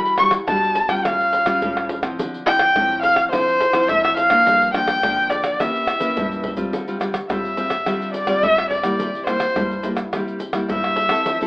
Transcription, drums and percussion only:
0.06 pandeiro soft
0.06 shaker soft
0.18 pandeiro medium
0.18 tamborim medium
0.18 shaker medium
0.31 pandeiro medium
0.31 tamborim medium
0.31 shaker medium
0.48 pandeiro medium
0.48 tamborim medium
0.48 shaker medium
0.48 surdo loud
0.63 pandeiro soft
0.63 shaker soft
0.75 pandeiro medium
0.75 shaker medium
0.75 surdo soft
0.89 pandeiro medium
0.89 tamborim medium
0.89 shaker medium
0.89 surdo soft
1.05 pandeiro medium
1.05 tamborim medium
1.05 shaker medium
1.05 surdo medium
1.21 pandeiro soft
1.21 shaker soft
1.33 pandeiro medium
1.33 shaker medium
1.46 pandeiro medium
1.46 tamborim medium
1.46 shaker medium
1.46 surdo soft
1.62 pandeiro medium
1.62 shaker medium
1.62 surdo loud
1.77 pandeiro soft
1.77 tamborim medium
1.77 shaker soft
1.89 pandeiro medium
2.03 pandeiro medium
2.03 tamborim medium
2.03 shaker medium
2.03 surdo soft
2.19 pandeiro medium
2.19 shaker medium
2.19 surdo medium
2.34 pandeiro soft
2.34 shaker soft
2.47 pandeiro medium
2.47 tamborim medium
2.47 shaker medium
2.59 pandeiro medium
2.59 tamborim medium
2.59 shaker medium
2.76 pandeiro medium
2.76 tamborim medium
2.76 shaker medium
2.76 surdo loud
2.91 pandeiro soft
2.91 shaker soft
3.03 pandeiro medium
3.03 shaker medium
3.03 surdo soft
3.16 pandeiro medium
3.16 tamborim medium
3.16 shaker medium
3.16 surdo soft
3.33 pandeiro medium
3.33 tamborim medium
3.33 shaker medium
3.33 surdo medium
3.48 pandeiro soft
3.48 shaker soft
3.60 pandeiro medium
3.73 pandeiro medium
3.73 tamborim medium
3.73 shaker medium
3.73 surdo soft
3.89 pandeiro medium
3.89 shaker medium
3.89 surdo loud
4.05 pandeiro soft
4.05 tamborim medium
4.05 shaker soft
4.17 pandeiro medium
4.17 shaker medium
4.30 pandeiro medium
4.30 tamborim medium
4.30 shaker medium
4.30 surdo soft
4.47 pandeiro medium
4.47 shaker medium
4.47 surdo medium
4.62 pandeiro soft
4.62 shaker soft
4.74 pandeiro medium
4.74 tamborim medium
4.74 shaker medium
4.88 pandeiro medium
4.88 tamborim medium
4.88 shaker medium
5.03 pandeiro medium
5.03 tamborim medium
5.03 shaker medium
5.03 surdo loud
5.18 pandeiro soft
5.18 shaker soft
5.31 pandeiro medium
5.31 shaker medium
5.31 surdo soft
5.44 pandeiro medium
5.44 tamborim medium
5.44 shaker medium
5.44 surdo soft
5.60 pandeiro medium
5.60 tamborim medium
5.60 shaker medium
5.60 surdo medium
5.75 pandeiro soft
5.75 shaker soft
5.87 pandeiro medium
5.87 tamborim medium
5.87 shaker medium
6.01 pandeiro medium
6.01 shaker medium
6.01 surdo soft
6.17 pandeiro medium
6.17 shaker medium
6.17 surdo loud
6.32 pandeiro soft
6.32 shaker soft
6.44 pandeiro medium
6.44 surdo loud
6.57 pandeiro medium
6.57 shaker medium
6.57 surdo loud
6.73 pandeiro medium
6.73 shaker medium
6.73 surdo medium
6.88 pandeiro soft
6.88 shaker soft
7.01 pandeiro medium
7.01 tamborim medium
7.01 shaker medium
7.14 pandeiro medium
7.14 tamborim medium
7.14 shaker medium
7.30 pandeiro medium
7.30 tamborim medium
7.30 shaker medium
7.30 surdo loud
7.45 pandeiro soft
7.45 shaker soft
7.57 pandeiro medium
7.57 shaker medium
7.57 surdo soft
7.70 pandeiro medium
7.70 tamborim medium
7.70 shaker medium
7.70 surdo soft
7.86 pandeiro medium
7.86 tamborim medium
7.86 shaker medium
7.86 surdo soft
8.02 pandeiro soft
8.02 shaker soft
8.14 pandeiro medium
8.14 shaker medium
8.27 pandeiro medium
8.27 tamborim medium
8.27 shaker medium
8.27 surdo soft
8.43 pandeiro medium
8.43 shaker medium
8.43 surdo loud
8.58 pandeiro soft
8.58 tamborim medium
8.58 shaker soft
8.71 pandeiro medium
8.71 surdo soft
8.84 pandeiro medium
8.84 tamborim medium
8.84 shaker medium
8.84 surdo soft
9.00 pandeiro medium
9.00 shaker medium
9.00 surdo medium
9.15 pandeiro soft
9.15 shaker soft
9.27 pandeiro medium
9.27 tamborim medium
9.27 shaker medium
9.40 pandeiro medium
9.40 tamborim medium
9.40 shaker medium
9.56 pandeiro medium
9.56 tamborim medium
9.56 shaker medium
9.56 surdo loud
9.71 pandeiro soft
9.71 shaker soft
9.83 pandeiro medium
9.83 shaker medium
9.83 surdo soft
9.97 pandeiro medium
9.97 tamborim medium
9.97 shaker medium
9.97 surdo soft
10.13 pandeiro medium
10.13 tamborim medium
10.13 shaker medium
10.13 surdo medium
10.28 pandeiro soft
10.28 shaker soft
10.40 pandeiro medium
10.40 shaker medium
10.53 pandeiro medium
10.53 tamborim medium
10.53 shaker medium
10.53 surdo soft
10.69 pandeiro medium
10.69 shaker medium
10.69 surdo loud
10.84 pandeiro soft
10.84 tamborim medium
10.84 shaker soft
10.96 pandeiro medium
11.09 pandeiro medium
11.09 tamborim medium
11.09 shaker medium
11.09 surdo soft
11.26 pandeiro medium
11.26 shaker medium
11.26 surdo medium
11.41 pandeiro soft
11.41 shaker soft

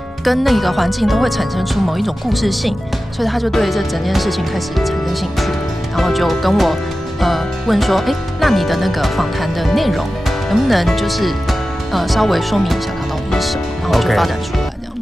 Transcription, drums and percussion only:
0.17 closed hi-hat medium
0.17 floor tom soft
0.33 closed hi-hat soft
0.48 kick loud
0.48 snare loud
0.48 clap loud
0.48 closed hi-hat medium
0.78 closed hi-hat medium
1.09 kick medium
1.09 closed hi-hat medium
1.40 closed hi-hat medium
1.70 kick loud
1.70 snare loud
1.70 clap medium
1.70 closed hi-hat medium
2.01 closed hi-hat medium
2.16 snare soft
2.32 kick medium
2.32 closed hi-hat medium
2.62 closed hi-hat medium
2.62 floor tom soft
2.77 closed hi-hat soft
2.92 kick loud
2.92 snare loud
2.92 clap medium
2.92 closed hi-hat medium
3.23 closed hi-hat medium
3.54 kick loud
3.54 crash medium
3.85 floor tom medium
3.85 ride medium
4.15 kick loud
4.15 snare loud
4.15 clap medium
4.15 clap loud
4.15 ride medium
4.46 floor tom medium
4.46 ride medium
4.62 ride soft
4.77 kick loud
4.77 ride medium
5.08 ride medium
5.22 ride soft
5.38 kick loud
5.38 snare loud
5.38 clap loud
5.38 ride medium
5.53 floor tom medium
5.68 ride medium
5.84 floor tom medium
5.99 kick loud
5.99 ride medium
6.29 floor tom medium
6.29 ride medium
6.60 kick loud
6.60 snare loud
6.60 clap medium
6.60 clap loud
6.60 ride medium
6.91 floor tom medium
6.91 ride medium
7.06 snare soft
7.06 ride soft
7.21 kick loud
7.21 ride medium
7.52 ride medium
7.82 kick loud
7.82 snare loud
7.82 clap medium
7.82 clap loud
7.82 ride medium
7.98 floor tom medium
8.12 ride medium
8.28 floor tom medium
8.43 kick loud
8.43 ride medium
8.73 floor tom medium
8.73 ride medium
9.04 kick loud
9.04 snare loud
9.04 clap loud
9.04 ride medium
9.35 floor tom medium
9.35 ride medium
9.50 ride soft
9.65 kick loud
9.65 ride medium
9.96 ride medium
10.26 kick loud
10.26 snare loud
10.26 clap loud
10.26 ride medium
10.42 floor tom medium
10.56 ride medium
10.72 floor tom medium
10.87 kick loud
10.87 ride medium
11.18 floor tom medium
11.18 ride medium
11.49 kick loud
11.49 snare loud
11.49 clap medium
11.49 clap loud
11.49 ride medium
11.79 floor tom medium
11.79 ride medium
11.95 snare soft
12.10 kick loud
12.10 ride medium
12.41 ride medium
12.56 ride soft
12.71 kick loud
12.71 snare loud
12.71 clap loud
12.71 ride medium
12.87 floor tom medium
13.02 ride medium
13.17 floor tom medium
13.32 kick loud
13.32 ride medium
13.63 ride medium
13.93 kick loud
13.93 snare loud
13.93 clap medium
13.93 clap loud
13.93 ride medium
14.24 floor tom medium
14.24 ride medium
14.40 snare soft
14.55 kick loud
14.55 ride medium

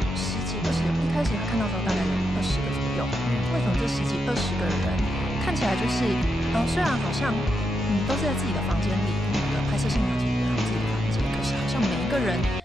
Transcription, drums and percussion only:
0.01 kick loud
0.01 open hi-hat medium
0.33 open hi-hat medium
0.64 snare loud
0.64 open hi-hat medium
0.95 open hi-hat medium
1.26 kick loud
1.26 open hi-hat medium
1.43 snare soft
1.57 open hi-hat medium
1.88 snare loud
1.88 open hi-hat medium
2.04 snare soft
2.20 open hi-hat medium
2.50 kick loud
2.50 open hi-hat medium
2.81 open hi-hat medium
3.12 snare loud
3.12 open hi-hat medium
3.43 open hi-hat medium
3.74 kick loud
3.74 open hi-hat medium
4.05 open hi-hat medium
4.36 snare loud
4.36 open hi-hat medium
4.69 snare medium
4.83 floor tom medium
4.99 kick loud
4.99 open hi-hat medium
5.30 open hi-hat soft
5.60 snare loud
5.60 open hi-hat medium
5.92 open hi-hat medium
6.22 kick loud
6.22 open hi-hat medium
6.40 snare soft
6.54 open hi-hat medium
6.85 snare loud
6.85 open hi-hat medium
7.03 snare soft
7.17 open hi-hat medium
7.47 kick loud
7.47 open hi-hat medium
7.79 open hi-hat medium
8.09 snare loud
8.09 open hi-hat medium
8.40 open hi-hat medium
8.71 kick loud
8.71 open hi-hat medium
8.88 snare soft
9.02 open hi-hat medium
9.33 snare loud
9.33 open hi-hat medium
9.65 open hi-hat medium
9.96 kick loud
9.96 open hi-hat medium
10.26 open hi-hat medium
10.57 snare loud
10.57 open hi-hat medium
10.89 open hi-hat medium
11.20 kick loud
11.20 open hi-hat medium
11.52 open hi-hat medium
11.82 snare loud
11.82 open hi-hat medium
12.13 open hi-hat medium
12.44 kick loud
12.44 open hi-hat medium

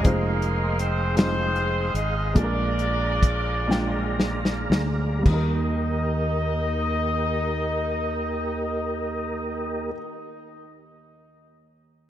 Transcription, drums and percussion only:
0.04 kick loud
0.04 closed hi-hat medium
0.42 closed hi-hat soft
0.79 closed hi-hat medium
1.17 snare medium
1.17 closed hi-hat medium
1.56 closed hi-hat soft
1.95 closed hi-hat medium
2.36 kick medium
2.36 closed hi-hat medium
2.79 closed hi-hat soft
3.23 kick medium
3.23 closed hi-hat medium
3.71 snare soft
4.20 snare medium
4.45 snare medium
4.72 snare medium
5.26 kick medium
5.26 crash medium

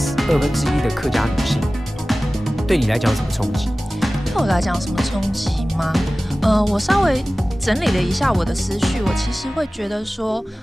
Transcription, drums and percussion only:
0.07 closed hi-hat medium
0.18 kick loud
0.18 snare loud
0.18 clap medium
0.18 closed hi-hat medium
0.31 closed hi-hat soft
0.31 high tom medium
0.42 snare soft
0.42 closed hi-hat loud
0.54 closed hi-hat medium
0.54 high tom medium
0.65 kick loud
0.65 clap medium
0.65 closed hi-hat medium
0.78 kick medium
0.78 closed hi-hat soft
0.90 closed hi-hat medium
1.03 closed hi-hat medium
1.14 kick loud
1.14 snare loud
1.14 clap medium
1.14 closed hi-hat medium
1.26 closed hi-hat soft
1.38 snare medium
1.38 closed hi-hat loud
1.50 closed hi-hat medium
1.50 high tom medium
1.62 kick loud
1.62 closed hi-hat medium
1.74 closed hi-hat soft
1.86 closed hi-hat loud
1.99 closed hi-hat medium
2.10 kick loud
2.10 snare loud
2.10 clap medium
2.10 closed hi-hat medium
2.22 closed hi-hat soft
2.22 high tom medium
2.34 closed hi-hat medium
2.46 closed hi-hat medium
2.46 high tom medium
2.58 kick loud
2.58 closed hi-hat medium
2.70 closed hi-hat soft
2.82 closed hi-hat loud
2.95 closed hi-hat medium
3.06 kick loud
3.06 snare loud
3.06 clap medium
3.06 closed hi-hat medium
3.19 closed hi-hat soft
3.19 high tom medium
3.30 closed hi-hat medium
3.42 closed hi-hat medium
3.54 kick loud
3.54 closed hi-hat medium
3.66 closed hi-hat soft
3.79 closed hi-hat medium
3.91 closed hi-hat medium
4.02 kick loud
4.02 snare loud
4.02 clap loud
4.02 closed hi-hat medium
4.14 closed hi-hat soft
4.14 high tom medium
4.26 snare soft
4.26 closed hi-hat loud
4.38 closed hi-hat medium
4.38 high tom medium
4.50 kick loud
4.50 closed hi-hat medium
4.62 kick medium
4.62 closed hi-hat soft
4.74 closed hi-hat loud
4.87 closed hi-hat medium
4.98 kick loud
4.98 snare loud
4.98 clap medium
4.98 closed hi-hat medium
5.11 closed hi-hat soft
5.23 closed hi-hat medium
5.35 closed hi-hat medium
5.46 kick loud
5.46 closed hi-hat medium
5.58 closed hi-hat soft
5.70 closed hi-hat medium
5.82 closed hi-hat medium
5.94 kick loud
5.94 snare loud
5.94 clap medium
5.94 closed hi-hat medium
6.06 closed hi-hat soft
6.06 high tom medium
6.19 closed hi-hat medium
6.30 closed hi-hat medium
6.30 high tom soft
6.42 kick loud
6.42 closed hi-hat medium
6.55 closed hi-hat soft
6.67 closed hi-hat loud
6.79 closed hi-hat medium
6.90 kick loud
6.90 snare loud
6.90 clap medium
6.90 closed hi-hat medium
7.03 closed hi-hat soft
7.03 high tom soft
7.15 closed hi-hat medium
7.26 closed hi-hat medium
7.38 kick loud
7.38 closed hi-hat medium
7.51 closed hi-hat soft
7.63 closed hi-hat loud
7.76 closed hi-hat medium
7.86 kick loud
7.86 snare loud
7.86 clap medium
7.86 closed hi-hat medium
7.98 closed hi-hat soft
7.98 high tom medium
8.10 snare soft
8.10 closed hi-hat loud
8.22 closed hi-hat medium
8.22 high tom medium
8.34 kick loud
8.34 closed hi-hat medium
8.46 kick medium
8.46 closed hi-hat soft
8.58 closed hi-hat loud
8.71 closed hi-hat medium
8.82 kick loud
8.82 snare loud
8.82 clap medium
8.82 closed hi-hat medium
8.95 closed hi-hat soft
9.06 kick loud
9.06 crash medium

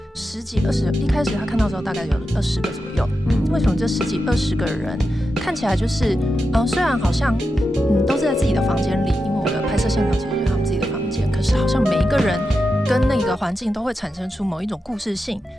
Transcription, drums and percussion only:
0.57 kick medium
0.57 closed hi-hat medium
0.94 closed hi-hat medium
1.09 kick medium
1.27 cross-stick medium
1.27 closed hi-hat medium
1.59 kick medium
1.59 closed hi-hat medium
1.94 closed hi-hat medium
2.12 kick medium
2.28 closed hi-hat medium
2.64 cross-stick medium
2.64 closed hi-hat medium
2.97 kick medium
2.97 closed hi-hat soft
3.30 kick medium
3.30 closed hi-hat medium
3.64 kick medium
3.64 closed hi-hat medium
4.01 cross-stick medium
4.01 closed hi-hat medium
4.32 kick medium
4.32 closed hi-hat medium
4.67 closed hi-hat medium
5.00 kick medium
5.00 closed hi-hat medium
5.36 cross-stick medium
5.36 closed hi-hat medium
5.69 closed hi-hat medium
6.03 kick medium
6.03 closed hi-hat medium
6.39 closed hi-hat medium
6.55 kick medium
6.73 cross-stick medium
6.73 closed hi-hat medium
7.05 kick medium
7.05 closed hi-hat medium
7.40 closed hi-hat medium
7.57 kick medium
7.74 closed hi-hat medium
8.10 cross-stick medium
8.10 closed hi-hat medium
8.42 kick medium
8.42 closed hi-hat soft
8.77 closed hi-hat medium
9.10 kick medium
9.10 closed hi-hat medium
9.47 cross-stick medium
9.47 closed hi-hat medium
9.78 kick medium
9.78 closed hi-hat medium
10.13 kick medium
10.13 closed hi-hat medium
10.47 kick medium
10.47 closed hi-hat medium
10.82 cross-stick medium
10.82 closed hi-hat medium
11.15 closed hi-hat soft
11.49 kick medium
11.49 closed hi-hat medium
11.86 closed hi-hat medium
12.01 kick medium
12.19 snare medium
12.19 clap medium
12.19 closed hi-hat medium
12.50 kick medium
12.50 closed hi-hat medium
12.85 closed hi-hat medium
13.03 kick medium
13.20 closed hi-hat medium

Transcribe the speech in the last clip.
十几二十，一开始他看到时候大概有二十个左右，嗯，为什么这十几二十个人看起来就是，嗯，虽然好像，嗯，都是在自己的房间里，因为我的拍摄现场其实就是他们自己的房间，可是好像每一个人。跟那个环境都会产生出某一种故事性，